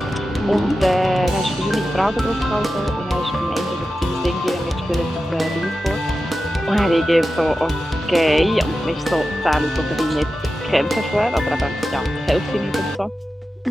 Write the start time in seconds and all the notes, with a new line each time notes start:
Already playing: D2 D3 A3 C4 F#4 F#6
0.00 A1 D5, floor tom
0.11 C2 B4, floor tom
0.34 A2 D3 A3 C4 F#4 A4, kick, floor tom
0.47 B4
0.58 A3 C4 F#4 D5, floor tom
0.69 A1 E5, floor tom
0.81 D3 A3 C4 F#4 D5, kick, snare, mid tom
0.93 floor tom
1.04 A1 D3 A3 C4 F#4 B4, mid tom
1.16 A4, mid tom
1.27 D2 D3 A3 C4 F#4 A4, kick, crash
1.50 C2 D5, muted overdriven electric guitar stroke
1.61 D3 C5
1.71 D3 A3 C4 A4 G6, snare, crash
1.75 F#4
1.84 D5
1.96 G2, muted overdriven electric guitar stroke
2.07 A4
2.18 C3 B4 E6, muted overdriven electric guitar stroke, kick, crash
2.30 A4
2.41 D3 A3 C4 F#4 C5 E6, kick
2.54 D2
2.65 C5 D6, muted overdriven electric guitar stroke, snare, crash
2.76 D2 B4
2.88 A4, muted overdriven electric guitar stroke, kick
3.00 D5
3.11 D3 A3 C4 F#4 A4 C6, kick, crash
3.33 D2 D5 D6, muted overdriven electric guitar stroke
3.46 C5
3.56 D3 A3 C4 F#4 A4, snare, crash
3.68 D5
3.79 A1, muted overdriven electric guitar stroke
3.90 A4
4.02 C3 B4, muted overdriven electric guitar stroke, kick, crash
4.13 A4
4.24 D3 A3 C4 F#4 C5, kick
4.47 C5, muted overdriven electric guitar stroke, snare, crash
4.59 C2 B4
4.70 B1 A4, muted overdriven electric guitar stroke, kick
4.82 D5
4.93 E2 E3 G3 B3 E4 B4, kick, crash
5.16 D2 E5, muted overdriven electric guitar stroke
5.28 E3 D5
5.39 E3 G3 B3 E4 B4 B6, snare, crash
5.51 D5
5.63 G2 G6, muted overdriven electric guitar stroke
5.74 A4
5.86 D3 B4, muted overdriven electric guitar stroke, kick, crash
5.97 A4
6.09 E3 G3 B3 E4 B4, kick
6.21 E2
6.31 B4 F#6, muted overdriven electric guitar stroke, snare, crash
6.44 E2 A4
6.54 G4, muted overdriven electric guitar stroke, kick
6.67 C5
6.74 E3 F#6, crash
6.78 G3 B3 E4 B4 E6, kick
7.01 E2 E5 F#6, muted overdriven electric guitar stroke
7.12 D5
7.23 E3 G3 B3 E4 B4, snare, crash
7.35 D5
7.47 B1, muted overdriven electric guitar stroke
7.58 A4
7.69 D3 B4, muted overdriven electric guitar stroke, kick, crash
7.81 A4
7.92 E3 G3 B3 E4 B4, kick
8.14 B4, muted overdriven electric guitar stroke, snare, crash
8.26 D2 A4
8.37 E3 G4, muted overdriven electric guitar stroke, kick
8.48 C5
8.60 D2 D3 A3 C4 F#4 A4, kick, crash
8.83 C2 D5, muted overdriven electric guitar stroke
8.94 D3 C5
9.06 D3 A3 C4 F#4 A4 A6, snare, crash
9.18 D5
9.30 G2, muted overdriven electric guitar stroke
9.41 A4
9.53 C3 B4 F#6, muted overdriven electric guitar stroke, kick, crash
9.64 A4
9.76 D3 A3 C4 F#4 C5, kick
9.88 D2
9.98 C5, muted overdriven electric guitar stroke, snare, crash
10.03 E6
10.09 D2 B4
10.22 A4, muted overdriven electric guitar stroke, kick
10.33 D5
10.44 D3 A3 C4 F#4 A4, kick, crash
10.68 D2 D5, muted overdriven electric guitar stroke
10.79 C5
10.90 D3 A3 C4 F#4 A4 C7, snare, crash
11.02 D5
11.13 A1, muted overdriven electric guitar stroke
11.25 A4
11.36 C3 B4 A6, muted overdriven electric guitar stroke, kick, crash
11.49 A4
11.60 D3 A3 C4 F#4 C5, kick
11.83 C5 G6, muted overdriven electric guitar stroke, snare, crash
11.94 C2 B4
12.05 D3 A4, muted overdriven electric guitar stroke, kick
12.17 D5
12.28 D2 D3 A3 C4 F#4 A4, kick, crash
12.51 C2 D5, muted overdriven electric guitar stroke
12.63 D3 C5
12.74 D3 A3 C4 F#4 A4 G6, snare, crash
12.86 D5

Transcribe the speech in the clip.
Mhm. Und äh, dann hast du verschiedene Fragen drauf gehabt und so. Und dann ist am Ende so gewesen, singt jeder Mitspieler das äh, Lied vor. Und dann habe ich so, okay. Und hast so zehn Leute, die du wie nicht kennt hast vorher. Oder eben, ja, die Hälfte nicht oder so.